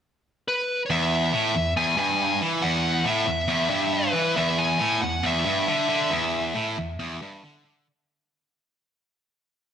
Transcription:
0.48 0.81 B4 medium
0.86 0.90 C#5 medium
0.90 1.33 E2 loud
0.90 1.73 E5 loud
1.33 1.54 A2 loud
1.55 1.72 E2 medium
1.77 1.97 E2 loud
1.77 1.98 G#5 medium
1.97 2.40 G2 loud
1.97 2.39 G#5 loud
2.41 2.62 E3 loud
2.61 3.05 E2 loud
2.61 3.03 F#5 loud
3.04 3.27 A2 loud
3.04 3.96 E5 medium
3.27 3.45 E2 medium
3.48 3.70 E2 loud
3.70 4.14 G2 loud
3.93 4.38 B4 loud
4.13 4.35 E3 loud
4.35 4.79 E2 loud
4.35 4.59 E5 loud
4.58 5.01 G#5 loud
4.78 5.01 A2 loud
5.02 5.20 E2 medium
5.02 5.22 F#5 loud
5.23 5.45 E2 loud
5.23 7.40 E5 medium
5.45 5.67 G2 loud
5.68 5.88 D3 loud
5.90 6.11 D3 loud
6.10 6.54 E2 loud
6.55 6.76 A2 loud
6.77 6.95 E2 medium
6.99 7.20 E2 loud
7.22 7.43 G2 loud
7.43 7.64 D3 loud
7.65 7.86 D3 loud

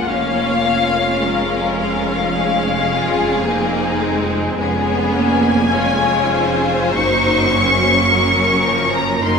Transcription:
0.00 1.23 A#3 medium
0.08 4.54 F1 medium
0.08 4.54 F2 medium
0.08 0.64 C#4 medium
0.08 2.31 F4 medium
0.08 1.23 C#5 medium
0.08 1.79 F5 loud
0.65 3.41 C#4 medium
1.23 2.34 G#3 medium
1.23 2.35 A#4 medium
1.80 3.98 F5 loud
2.35 3.43 G#3 medium
2.35 4.57 G#4 medium
2.92 3.46 F4 medium
3.45 4.01 A#3 medium
3.45 4.55 C4 medium
3.45 4.58 D#4 medium
4.01 4.56 G#3 medium
4.57 6.91 F1 medium
4.57 6.90 F2 medium
4.57 5.13 G#3 medium
4.57 5.72 B3 medium
4.57 5.70 C#4 medium
4.57 5.70 G#4 medium
4.57 6.91 G#5 loud
5.14 5.72 A#3 medium
5.71 6.94 G#3 medium
5.71 6.91 C#4 medium
5.71 6.92 F4 medium
5.71 6.33 C#5 medium
6.32 8.10 C5 medium
6.93 9.21 F#1 medium
6.93 9.21 F#2 medium
6.93 8.08 F#3 medium
6.93 9.23 A#3 medium
6.93 7.53 D#4 medium
6.93 8.91 C#6 loud
7.53 8.07 C#4 medium
8.08 8.66 F#3 medium
8.08 9.22 C#4 medium
8.08 9.22 A#4 medium
8.66 9.24 F3 medium
8.96 9.25 A#5 loud
9.23 9.39 F#1 medium
9.23 9.39 F#2 medium
9.23 9.39 D#3 medium
9.23 9.39 A#3 medium
9.23 9.39 D#4 medium
9.23 9.39 A#4 medium
9.23 9.39 C6 loud

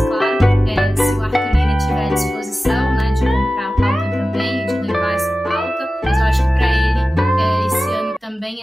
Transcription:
0.00 0.41 D4 medium
0.00 0.16 E4 medium
0.00 0.41 F#4 medium
0.00 0.40 A4 medium
0.00 0.20 C5 medium
0.00 0.42 C5 medium
0.20 0.39 G4 medium
0.20 0.42 E5 medium
0.40 0.63 G1 loud
0.40 0.96 D4 medium
0.40 0.97 F#4 medium
0.40 0.96 G4 medium
0.40 0.51 B4 medium
0.40 0.98 B4 medium
0.40 0.52 F#5 medium
0.76 1.26 G1 medium
0.76 0.83 F#4 medium
0.76 0.83 D5 medium
0.96 1.32 D4 medium
0.96 1.09 D4 medium
0.96 1.31 F#4 medium
0.96 1.32 G4 medium
0.96 1.31 B4 medium
0.96 1.09 B4 medium
1.32 1.89 D4 soft
1.32 1.88 F#4 soft
1.32 1.53 A4 medium
1.32 1.89 B4 medium
1.32 1.55 F#5 medium
1.53 2.26 D2 medium
1.53 2.42 B4 medium
1.53 2.14 G5 medium
1.89 2.09 D4 soft
1.89 2.10 F#4 soft
1.89 2.09 B4 medium
2.10 2.64 D4 medium
2.10 2.65 F#4 medium
2.10 2.64 G4 medium
2.10 2.65 B4 medium
2.14 2.42 F#5 medium
2.64 3.39 C2 medium
2.64 3.21 C4 medium
2.64 3.21 E4 medium
2.64 3.19 G4 medium
2.64 3.21 B4 medium
2.70 3.25 A4 medium
3.21 3.77 C4 soft
3.21 3.78 E4 medium
3.21 3.76 G4 soft
3.21 3.78 B4 soft
3.26 3.82 B4 medium
3.77 4.91 G2 medium
3.77 4.12 C4 medium
3.77 4.12 E4 soft
3.77 4.13 G4 soft
3.77 4.10 B4 medium
3.83 4.38 E5 medium
4.12 4.33 C4 soft
4.12 4.33 E4 soft
4.12 4.33 B4 soft
4.33 4.68 C4 medium
4.33 4.68 E4 medium
4.33 4.69 G4 medium
4.33 4.66 B4 medium
4.40 4.80 E5 medium
4.68 4.89 C4 soft
4.68 4.88 E4 soft
4.68 4.88 B4 soft
4.88 5.64 F2 medium
4.88 5.44 E4 medium
4.88 5.46 F4 medium
4.88 5.44 A4 medium
4.88 5.46 C5 medium
4.95 5.45 D5 medium
5.45 6.02 E4 medium
5.45 6.03 F4 soft
5.45 6.02 A4 soft
5.45 6.04 C5 medium
5.51 6.07 E5 medium
6.02 7.16 C2 medium
6.02 6.39 E4 medium
6.02 6.37 F4 medium
6.02 6.39 A4 soft
6.02 6.37 C5 medium
6.06 6.62 A5 medium
6.38 6.59 E4 soft
6.38 6.60 F4 soft
6.38 6.60 C5 soft
6.60 6.96 E4 medium
6.60 6.96 F4 medium
6.60 6.96 A4 medium
6.60 6.94 C5 medium
6.60 7.05 A5 medium
6.95 7.17 E4 soft
6.95 7.16 F4 soft
6.95 7.16 C5 soft
7.16 7.90 F#2 medium
7.16 7.71 D4 medium
7.16 7.71 F#4 medium
7.16 7.70 A4 medium
7.16 7.72 C5 medium
7.16 7.74 C5 medium
7.71 8.17 D4 soft
7.71 8.17 F#4 soft
7.71 8.17 A4 medium
7.71 8.17 C5 medium
7.71 8.17 D5 medium

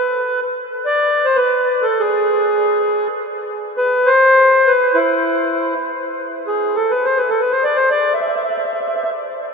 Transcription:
0.00 0.40 B4 medium
0.86 1.26 D5 medium
1.25 1.37 C5 medium
1.36 1.86 B4 medium
1.82 2.02 A4 medium
2.00 3.07 G#4 medium
3.77 4.10 B4 medium
4.06 4.72 C5 loud
4.67 4.98 B4 medium
4.94 5.74 E4 medium
6.47 6.76 G#4 medium
6.75 6.92 A4 medium
6.91 7.06 B4 medium
7.05 7.18 C5 medium
7.17 7.30 B4 medium
7.29 7.41 A4 medium
7.41 7.52 B4 medium
7.52 7.64 C5 medium
7.64 7.77 D5 medium
7.76 7.89 C5 medium
7.91 8.13 D5 medium
8.14 8.20 E5 medium
8.21 8.27 E5 medium
8.28 8.35 E5 medium
8.36 8.42 E5 soft
8.44 8.49 E5 medium
8.51 8.57 E5 medium
8.58 8.64 E5 medium
8.66 8.72 E5 soft
8.73 8.80 E5 medium
8.81 8.87 E5 soft
8.88 8.95 E5 medium
8.96 9.02 E5 soft
9.04 9.10 E5 medium

